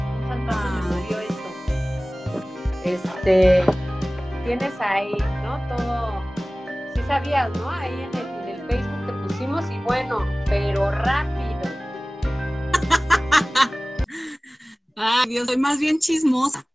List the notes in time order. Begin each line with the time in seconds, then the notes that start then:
Already playing: C2 C3 D#3 G3 C4 D#4 G4 C5 D#5 C6
0.21 D#3 G3 C4 G4
0.35 G3 C4 G4
0.50 C3 D#3 G3 C4 D#4 G4 C5 D#5, snare, shaker
0.65 G3 C4 G4 C5
0.81 D#5
0.91 G4, snare
0.95 G3 C4 C5, shaker
1.08 G3 C4 D#4 G4 C5 D#5, snare, shaker
1.24 G3 C4 G4
1.30 snare
1.37 D#3 G3 C4 G4 C5
1.53 G3 C4 G4
1.67 C2 C3 G3 C4 D#4 G4 C5 D#5 G5 C6, kick, closed hi-hat
1.97 D#3 F#5
2.13 F5
2.25 G3 C4 D#4 G4 A#4 D#5, high tom
2.43 C5
2.55 C4 D#4 G4 A#4
2.65 kick
2.72 G4
2.84 G3 C4 D#4 F4 G4 C5, snare
3.04 snare
3.13 G3 C4 D#4 G4 D5
3.23 floor tom
3.42 C2 C3 D#3 G3 C4 D#4 G4 C5 D#5 G5 C6, kick, crash
3.72 ride
3.88 G#4
4.01 G3 C4 D#4 G4, snare, ride
4.17 F4
4.30 C3 D#3 G3 C4 D#4 G4
4.60 C4 D#4 G4, snare, ride
4.77 G#4
5.19 C2 C3 D#3 G3 C4 D#4 G4 A#4, kick, ride
5.35 C5
5.77 G3 C4 D#4 G4 C5, snare, ride
6.08 C3 D#3 G3 C4 G4
6.36 G3 C4 D#4 G4, snare, ride
6.66 C4 D#4 G4 D5
6.96 F2 C3 F3 A#3 C4 F4 A#4 C5 F5, kick, ride
7.25 ride
7.40 G#4
7.54 F3 C4 F4 A#4, snare, ride
7.71 G4
7.83 F2 C3 F3 A#3 C4 F4 A#4
8.13 F3 C4 F4 A#4, snare, ride
8.43 C4 F4 A#4
8.61 D#4
8.70 G2 D3 G3 A#3 D4 G4 G5 D6, kick, ride
9.03 G#4
9.29 G3 A#3 D4 G4 A#4, snare, ride
9.58 G2 D3 G3 A#3 D4 G4
9.62 G3
9.89 A#1 G3 A#3 D4 G4, snare, ride
10.18 C2 G3 A#3 D4 G4 D5
10.46 C2 C3 D#3 G3 C4 D#4 G4 C5 D#6, kick, ride
10.76 ride
10.93 G#4
11.05 G3 C4 D#4 G4 C5, snare, ride
11.23 F4
11.35 C3 D#3 G3 C4 D#4 G4
11.63 G3 C4 D#4 G4 C5 G5, snare, ride
11.80 G#4
11.93 C4 D#4 G4
12.22 C2 C3 D#3 G3 C4 D#4 G4 A#4 C5, kick, ride
12.39 C5
12.82 G3 C4 D#4 G4 C5, snare, ride
13.11 C3 D#3 G3 C4 D#4 G4
13.40 G3 C4 D#4 G4 C5, snare, ride
13.71 C4 D#4 G4 D5
13.98 F2 C3 F3 A#3 C4 F4 A#4 C5 F5 C6, kick, ride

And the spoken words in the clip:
Un fantasma me Ay. movió esto. Este, tienes ahí, ¿no? Todo, sí sabías, ¿no? Ahí en el, en el Facebook te pusimos y bueno, pero rápido. Ay, Dios, soy más bien chismosa.